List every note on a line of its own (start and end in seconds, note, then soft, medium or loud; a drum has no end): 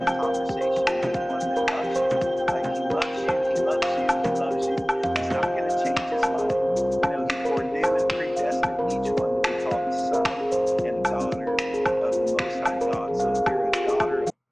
0.00 5.44 G5 medium
0.07 cabasa soft
0.07 low woodblock medium
0.22 0.54 F1 medium
0.22 0.48 A#4 loud
0.22 cabasa soft
0.34 cabasa medium
0.49 0.60 G4 medium
0.49 kick loud
0.49 cabasa soft
0.61 0.86 C5 medium
0.61 cabasa soft
0.76 1.07 F1 medium
0.76 muted conga soft
0.76 cabasa soft
0.87 1.02 F4 medium
0.87 finger snap medium
0.87 cabasa medium
0.87 low woodblock medium
1.02 muted conga soft
1.02 low conga medium
1.02 cabasa soft
1.14 1.48 F1 loud
1.14 1.28 F5 medium
1.14 kick loud
1.14 cabasa soft
1.29 1.36 C4 medium
1.29 cabasa soft
1.41 muted conga soft
1.41 high conga soft
1.41 cabasa medium
1.56 1.88 F1 medium
1.56 1.82 A#4 loud
1.56 cabasa soft
1.68 finger snap medium
1.68 cabasa soft
1.68 low woodblock medium
1.83 1.94 G4 medium
1.83 high conga soft
1.83 cabasa soft
1.95 2.04 F1 medium
1.95 2.21 C5 loud
1.95 cabasa medium
2.10 low conga medium
2.10 cabasa soft
2.21 2.36 F4 medium
2.21 kick loud
2.21 muted conga soft
2.21 cabasa soft
2.37 2.68 F1 medium
2.37 cabasa soft
2.48 2.62 F5 medium
2.48 kick medium
2.48 cabasa medium
2.48 low woodblock medium
2.63 2.70 C4 medium
2.63 low conga medium
2.63 cabasa soft
2.75 cabasa soft
2.90 3.22 F1 medium
2.90 3.16 A#4 loud
2.90 kick medium
2.90 muted conga medium
2.90 cabasa soft
3.02 finger snap medium
3.02 cabasa medium
3.17 3.28 G4 medium
3.17 cabasa soft
3.28 3.62 F1 medium
3.28 3.54 C5 loud
3.28 kick loud
3.28 cabasa soft
3.28 low woodblock medium
3.44 cabasa soft
3.55 3.70 F4 medium
3.55 muted conga soft
3.55 high conga soft
3.55 cabasa medium
3.71 4.03 F1 medium
3.71 cabasa soft
3.82 3.96 F5 medium
3.82 finger snap medium
3.82 cabasa soft
3.98 4.04 C4 medium
3.98 cabasa soft
4.09 4.19 F1 medium
4.09 cabasa medium
4.09 low woodblock medium
4.24 4.49 A#4 medium
4.24 high conga medium
4.24 low conga medium
4.24 cabasa soft
4.36 cabasa soft
4.50 4.83 F1 medium
4.50 4.61 G4 medium
4.50 cabasa soft
4.62 4.71 G4 medium
4.62 cabasa medium
4.78 kick loud
4.78 cabasa soft
4.88 5.03 G4 medium
4.88 cabasa soft
4.88 low woodblock medium
5.03 5.36 F2 medium
5.03 5.15 F5 medium
5.03 muted conga medium
5.03 cabasa soft
5.15 5.30 D#5 medium
5.15 finger snap medium
5.15 cabasa medium
5.30 5.38 C5 medium
5.30 muted conga soft
5.30 low conga medium
5.30 cabasa soft
5.42 5.76 F1 loud
5.42 5.57 F4 medium
5.42 kick loud
5.42 cabasa soft
5.42 low woodblock medium
5.69 5.83 F5 medium
5.69 cabasa medium
5.85 6.17 F1 medium
5.85 5.91 C4 medium
5.85 cabasa soft
5.96 finger snap medium
5.96 kick loud
5.96 cabasa soft
6.12 6.37 A#4 loud
6.23 6.67 F1 medium
6.23 cabasa medium
6.23 low woodblock medium
6.38 6.49 G#4 medium
6.38 cabasa soft
6.50 6.75 C5 loud
6.50 kick loud
6.50 cabasa soft
6.66 6.97 C2 medium
6.76 6.91 F4 medium
6.76 cabasa medium
6.92 cabasa soft
7.03 7.17 F5 medium
7.03 kick loud
7.03 cabasa soft
7.03 low woodblock medium
7.18 7.50 F1 medium
7.18 7.25 C4 medium
7.30 finger snap medium
7.30 cabasa medium
7.45 7.71 A#4 loud
7.45 cabasa soft
7.57 7.90 F1 loud
7.57 kick loud
7.57 cabasa soft
7.72 7.83 G#4 medium
7.83 8.09 C5 loud
7.83 cabasa medium
7.83 low woodblock medium
7.99 8.31 F1 medium
7.99 cabasa soft
8.10 8.25 F4 medium
8.10 finger snap medium
8.10 kick loud
8.10 cabasa soft
8.36 8.81 F1 loud
8.36 8.51 F5 medium
8.36 cabasa medium
8.52 8.59 C4 medium
8.52 cabasa soft
8.63 kick loud
8.63 cabasa soft
8.63 low woodblock medium
8.79 9.11 C2 medium
8.79 9.04 A#4 loud
8.90 cabasa medium
9.05 9.17 G#4 medium
9.05 cabasa soft
9.17 9.43 C5 loud
9.17 kick loud
9.17 cabasa soft
9.33 9.65 F1 medium
9.44 9.59 F4 medium
9.44 finger snap medium
9.44 cabasa medium
9.44 low woodblock medium
9.60 cabasa soft
9.71 10.04 F1 medium
9.71 9.85 F5 medium
9.71 kick loud
9.71 cabasa soft
9.86 9.93 C4 medium
9.98 cabasa medium
10.13 10.45 F1 medium
10.13 10.39 A#4 medium
10.13 cabasa soft
10.25 finger snap medium
10.25 kick loud
10.25 cabasa soft
10.25 low woodblock medium
10.40 10.51 G#4 medium
10.52 10.95 F1 loud
10.52 10.77 C5 loud
10.52 cabasa medium
10.67 cabasa soft
10.79 10.93 F4 medium
10.79 kick loud
10.79 cabasa soft
10.94 11.25 C2 medium
11.05 11.19 F5 medium
11.05 cabasa medium
11.05 low woodblock medium
11.20 11.27 C4 medium
11.20 cabasa soft
11.32 kick loud
11.32 cabasa soft
11.47 11.79 F1 medium
11.47 11.73 A#4 loud
11.59 finger snap medium
11.59 cabasa medium
11.74 11.85 G#4 medium
11.74 cabasa medium
11.85 12.19 F1 loud
11.85 12.11 C5 loud
11.85 kick loud
11.85 cabasa soft
11.85 low woodblock medium
12.12 12.27 F4 medium
12.12 cabasa medium
12.27 12.59 F1 medium
12.27 cabasa soft
12.39 finger snap medium
12.39 kick loud
12.39 cabasa soft
12.54 12.61 C4 medium
12.65 13.10 F1 loud
12.65 cabasa medium
12.65 low woodblock medium
12.81 13.07 A#4 loud
12.81 cabasa soft
12.93 kick loud
12.93 cabasa soft
13.08 13.40 C2 medium
13.08 13.19 G#4 medium
13.19 13.34 F5 medium
13.19 cabasa medium
13.35 cabasa soft
13.46 13.61 G4 medium
13.46 kick loud
13.46 cabasa soft
13.46 low woodblock medium
13.62 13.69 F1 medium
13.73 13.88 F4 medium
13.73 finger snap medium
13.73 cabasa medium
13.88 13.99 G#4 medium
13.88 cabasa soft
14.00 14.30 F1 loud
14.00 14.14 F4 medium
14.00 14.30 C5 medium
14.00 kick loud
14.00 cabasa soft
14.00 low woodblock medium
14.26 14.30 F5 medium
14.26 muted conga soft
14.26 high conga soft
14.26 cabasa medium